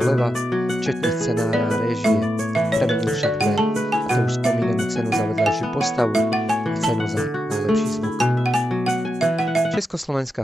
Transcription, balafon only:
1.04 1.51 B4 medium
1.53 2.06 D5 medium
2.04 2.54 E5 medium
2.55 2.73 E5 medium
2.72 2.91 C#5 medium
2.89 3.06 B4 medium
3.23 3.40 D5 medium
3.41 3.59 F#5 loud
3.58 3.94 A5 medium
3.92 4.00 G#5 loud
4.09 4.42 F#5 loud
4.44 4.60 E5 medium
5.12 5.39 F#5 medium
5.38 5.47 E5 medium
5.46 5.82 G#5 loud
5.81 6.16 F#5 medium
6.15 6.33 E5 medium
6.33 6.40 F#5 medium
6.49 6.81 G#5 loud
6.84 7.15 A5 medium
8.20 8.46 G#5 loud
8.46 8.54 F#5 medium
8.54 8.89 G#5 loud
8.86 9.19 F#5 medium
9.21 9.39 E5 medium
9.39 9.56 F#5 medium
9.55 9.78 E5 medium

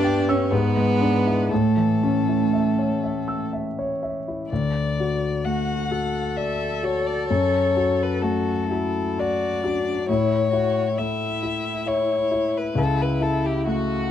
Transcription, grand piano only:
0.00 0.48 G2 medium
0.00 0.54 G3 soft
0.00 0.54 B3 soft
0.00 0.53 G4 soft
0.00 0.19 B4 soft
0.00 0.53 E5 soft
0.04 0.42 G5 soft
0.29 0.52 E6 medium
0.52 1.47 G#2 medium
0.77 1.15 G#3 soft
1.01 1.40 D4 soft
1.27 1.51 E4 soft
1.50 4.46 A2 soft
1.77 2.17 E3 soft
2.03 2.43 C#4 soft
2.29 2.68 E4 soft
2.53 2.93 E5 soft
2.79 3.18 C#5 soft
3.04 3.42 E5 soft
3.28 3.67 E6 soft
3.53 3.92 E5 soft
3.79 4.18 C#5 soft
4.03 4.41 E5 soft
4.28 4.51 E4 soft
4.53 7.26 D2 soft
5.00 5.73 F#4 soft
5.45 6.18 A3 soft
5.91 6.64 F#4 soft
6.37 7.11 D5 soft
6.83 7.29 F#4 soft
7.30 10.05 F#2 soft
7.77 8.51 F#4 soft
8.22 8.99 A3 soft
8.71 9.46 F#4 soft
9.19 9.91 D5 soft
9.64 10.08 F#4 soft
10.09 12.74 A2 soft
10.53 11.25 E4 soft
10.99 11.71 A3 soft
11.43 12.15 E4 soft
11.86 12.59 E5 soft
12.31 12.77 E4 soft
12.75 14.11 C#2 soft
13.21 13.93 E4 soft
13.67 14.11 A3 soft

